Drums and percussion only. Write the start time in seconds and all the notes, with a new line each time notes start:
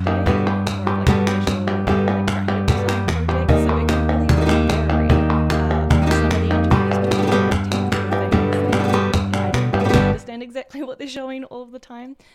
0.07 clap
0.26 cajon bass, cajon slap
0.67 cajon slap, clap
0.87 cajon slap, clap
1.07 cajon bass, clap
1.27 clap
1.47 cajon slap, clap
1.87 cajon bass, cajon slap
2.28 cajon slap, clap
2.48 clap
2.68 cajon bass, clap
2.89 clap
3.08 cajon slap, clap
3.49 cajon bass
3.89 cajon slap, clap
4.09 clap
4.29 cajon bass, clap
4.49 clap
4.69 cajon slap, clap
5.10 cajon bass
5.50 cajon slap, clap
5.90 cajon bass, clap
6.11 clap
6.31 cajon slap, clap
6.71 cajon bass
7.11 cajon slap, clap
7.51 cajon bass, cajon slap, clap
7.72 clap
7.92 cajon slap, clap
8.32 cajon bass, cajon slap
8.72 cajon slap, clap
9.14 cajon bass, cajon slap, clap
9.34 clap
9.54 cajon slap, clap
9.94 cajon bass, clap